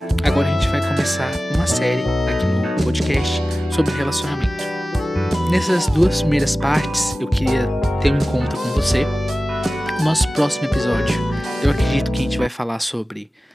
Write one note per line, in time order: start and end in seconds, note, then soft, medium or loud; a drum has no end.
0.00 0.12 F3 medium
0.00 0.28 F3 medium
0.00 0.11 C4 medium
0.00 0.26 C4 medium
0.00 0.11 E4 medium
0.00 0.27 E4 medium
0.00 0.28 A4 medium
0.09 0.24 E2 medium
0.09 muted clean electric guitar stroke soft
0.09 kick medium
0.09 closed hi-hat soft
0.25 1.31 F#2 loud
0.25 1.22 F#3 medium
0.25 0.48 F#3 medium
0.25 1.22 C4 medium
0.25 0.47 C4 medium
0.25 0.47 E4 medium
0.25 1.23 E4 medium
0.25 0.46 A4 medium
0.25 1.23 A4 medium
0.25 kick loud
0.25 closed hi-hat medium
0.29 1.04 E5 loud
0.47 muted clean electric guitar stroke soft
0.62 muted clean electric guitar stroke soft
0.62 kick medium
0.62 closed hi-hat medium
0.82 0.96 F#3 soft
0.82 0.97 C4 medium
0.82 0.96 E4 soft
0.82 0.96 A4 medium
0.82 closed hi-hat soft
0.97 1.32 F#3 medium
0.97 1.32 C4 medium
0.97 1.33 E4 medium
0.97 1.33 A4 medium
0.97 snare loud
0.97 closed hi-hat medium
1.03 1.75 D5 medium
1.33 muted clean electric guitar stroke soft
1.33 muted fingered electric bass stroke soft
1.33 closed hi-hat medium
1.54 1.72 E2 medium
1.54 muted clean electric guitar stroke soft
1.54 kick loud
1.54 closed hi-hat medium
1.69 1.99 B2 medium
1.69 2.00 F#3 medium
1.69 1.92 F#3 medium
1.69 2.00 B3 medium
1.69 1.93 B3 medium
1.69 1.93 D#4 medium
1.69 2.01 D#4 medium
1.69 1.93 A4 medium
1.69 2.02 A4 medium
1.74 2.81 D#5 loud
2.05 2.35 B1 medium
2.05 2.76 F#3 medium
2.05 2.77 B3 medium
2.05 2.77 D#4 medium
2.05 2.78 A4 medium
2.05 muted clean electric guitar stroke soft
2.27 2.41 F#3 soft
2.27 2.41 B3 soft
2.27 2.40 D#4 soft
2.27 2.40 B4 soft
2.42 2.59 F#2 medium
2.42 muted clean electric guitar stroke soft
2.64 2.78 F#3 medium
2.64 2.79 B3 medium
2.64 2.78 D#4 medium
2.64 2.79 A4 medium
2.79 3.08 D#2 medium
2.79 muted clean electric guitar stroke soft
2.79 snare medium
3.00 muted clean electric guitar stroke soft
3.00 snare medium
3.13 4.55 E2 medium
3.13 4.10 E3 medium
3.13 4.11 G3 medium
3.13 3.37 G3 medium
3.13 4.11 D4 medium
3.13 3.37 D4 medium
3.13 4.12 F#4 loud
3.13 3.36 F#4 medium
3.13 kick loud
3.13 crash medium
3.17 3.36 B4 medium
3.37 muted clean electric guitar stroke soft
3.51 muted clean electric guitar stroke soft
3.51 closed hi-hat medium
3.72 3.86 G3 soft
3.72 3.86 D4 medium
3.72 3.85 F#4 soft
3.72 3.85 B4 medium
3.86 4.21 G3 medium
3.86 4.21 D4 medium
3.86 4.21 F#4 medium
3.86 4.22 B4 medium
3.86 snare loud
3.86 closed hi-hat medium
4.22 4.33 D4 medium
4.22 4.33 E4 medium
4.22 5.01 G4 medium
4.22 muted clean electric guitar stroke soft
4.22 closed hi-hat medium
4.44 muted clean electric guitar stroke soft
4.44 kick loud
4.58 4.81 G3 medium
4.58 4.81 D4 medium
4.58 4.81 F#4 medium
4.58 4.82 B4 medium
4.58 closed hi-hat medium
4.93 5.64 E3 medium
4.93 5.65 G3 medium
4.93 5.66 D4 medium
4.93 5.66 F#4 medium
4.93 muted clean electric guitar stroke soft
4.93 muted fingered electric bass stroke soft
4.93 kick medium
4.93 closed hi-hat medium
4.99 5.33 A4 medium
5.16 5.28 F#2 medium
5.16 5.30 G3 soft
5.16 5.29 D4 soft
5.16 5.29 F#4 soft
5.16 5.29 B4 medium
5.31 5.60 E2 medium
5.31 6.01 B4 medium
5.31 snare loud
5.31 closed hi-hat medium
5.53 muted clean electric guitar stroke soft
5.53 snare soft
5.66 5.90 G3 medium
5.66 5.89 D4 medium
5.66 5.88 F#4 medium
5.66 5.88 B4 medium
5.66 open hi-hat medium
5.88 6.00 G1 medium
5.88 muted clean electric guitar stroke soft
5.88 kick medium
6.01 7.08 A1 loud
6.01 6.98 G3 medium
6.01 6.99 C4 medium
6.01 6.26 C4 medium
6.01 6.99 D4 medium
6.01 6.25 D4 medium
6.01 7.00 B4 medium
6.01 kick medium
6.01 closed hi-hat medium
6.05 6.24 G4 medium
6.05 6.24 B4 medium
6.25 muted clean electric guitar stroke soft
6.39 muted clean electric guitar stroke soft
6.39 closed hi-hat medium
6.60 6.74 C4 medium
6.60 6.74 D4 soft
6.60 6.74 G4 medium
6.60 6.73 B4 medium
6.74 7.10 C4 medium
6.74 7.10 D4 medium
6.74 7.10 G4 medium
6.74 7.10 B4 medium
6.74 snare loud
6.74 closed hi-hat medium
7.10 7.46 A5 medium
7.10 muted fingered electric bass stroke soft
7.10 muted clean electric guitar stroke soft
7.10 closed hi-hat medium
7.32 7.48 G1 medium
7.32 muted clean electric guitar stroke soft
7.32 kick loud
7.45 7.77 G#1 medium
7.45 7.70 F#3 medium
7.45 7.76 G#3 medium
7.45 7.77 C4 medium
7.45 7.70 C4 medium
7.45 7.70 D#4 medium
7.45 7.77 F#4 medium
7.45 7.78 A#4 medium
7.45 7.70 A#4 medium
7.45 7.67 G#5 medium
7.45 closed hi-hat medium
7.69 8.73 D#5 medium
7.81 8.12 F#1 medium
7.81 8.53 G#3 medium
7.81 8.54 C4 medium
7.81 8.54 F#4 medium
7.81 8.55 A#4 medium
7.81 muted clean electric guitar stroke soft
7.81 kick medium
7.81 closed hi-hat medium
8.04 8.18 F#3 soft
8.04 8.18 C4 soft
8.04 8.18 D#4 soft
8.04 8.17 C5 soft
8.04 kick medium
8.20 8.49 D2 medium
8.20 muted clean electric guitar stroke soft
8.20 snare loud
8.20 closed hi-hat medium
8.40 8.55 F#3 soft
8.40 8.55 C4 medium
8.40 8.55 D#4 medium
8.40 8.56 A#4 medium
8.55 8.80 C5 medium
8.55 muted clean electric guitar stroke soft
8.55 open hi-hat medium
8.76 8.92 F1 medium
8.76 9.32 D5 medium
8.76 muted clean electric guitar stroke soft
8.76 kick medium
8.89 10.32 G1 loud
8.89 9.87 G3 medium
8.89 9.14 A3 medium
8.89 9.87 B3 medium
8.89 9.13 D4 medium
8.89 9.88 F#4 medium
8.89 9.12 F#4 medium
8.89 9.88 A4 medium
8.89 kick medium
8.89 closed hi-hat medium
8.93 9.12 B4 medium
9.13 muted clean electric guitar stroke soft
9.28 9.67 E5 loud
9.28 muted clean electric guitar stroke soft
9.28 closed hi-hat medium
9.49 9.62 A3 soft
9.49 9.62 D4 soft
9.49 9.62 F#4 medium
9.49 9.62 B4 medium
9.64 9.98 A3 medium
9.64 9.98 D4 medium
9.64 9.98 F#4 medium
9.64 9.99 B4 medium
9.64 9.89 F#5 medium
9.64 snare loud
9.64 closed hi-hat medium
9.88 10.01 G5 loud
9.99 10.25 A5 loud
9.99 muted clean electric guitar stroke soft
9.99 closed hi-hat medium
10.21 10.39 F#5 medium
10.21 muted clean electric guitar stroke soft
10.21 kick loud
10.36 10.58 A3 medium
10.36 10.59 D4 medium
10.36 10.59 F#4 medium
10.36 10.59 B4 medium
10.36 10.75 D5 medium
10.36 closed hi-hat medium
10.70 11.42 G3 medium
10.70 11.42 B3 medium
10.70 11.43 F#4 medium
10.70 10.80 G4 medium
10.70 11.12 C#5 medium
10.70 muted clean electric guitar stroke soft
10.70 muted fingered electric bass stroke soft
10.70 kick medium
10.70 closed hi-hat medium
10.80 11.47 A4 medium
10.92 11.05 A1 medium
10.92 11.07 A3 soft
10.92 11.07 D4 soft
10.92 11.06 F#4 soft
10.92 11.06 B4 soft
11.08 11.37 A1 loud
11.08 11.30 B4 medium
11.08 snare loud
11.08 closed hi-hat medium
11.30 11.99 G4 medium
11.30 muted clean electric guitar stroke soft
11.44 11.67 A3 medium
11.44 11.67 D4 medium
11.44 11.67 F#4 medium
11.44 11.66 B4 medium
11.44 open hi-hat medium
11.65 11.78 A1 medium
11.65 muted clean electric guitar stroke soft
11.65 kick medium
11.78 12.47 B1 medium
11.78 12.47 A3 medium
11.78 12.03 A3 medium
11.78 12.47 C4 medium
11.78 12.47 D#4 medium
11.78 12.47 B4 medium
11.78 kick loud
11.78 closed hi-hat medium
11.83 12.03 C4 medium
11.83 12.03 D#4 medium
11.83 12.03 B4 medium
12.04 muted clean electric guitar stroke soft
12.17 muted clean electric guitar stroke soft
12.17 closed hi-hat medium
12.39 12.47 A3 soft
12.39 12.47 C4 medium
12.39 12.47 D#4 medium
12.39 12.47 B4 medium